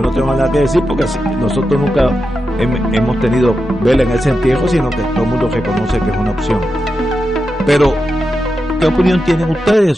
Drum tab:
CG |----------O----O|-O------------O-|----------O----O|-O------------O-|

CG |----------O----O|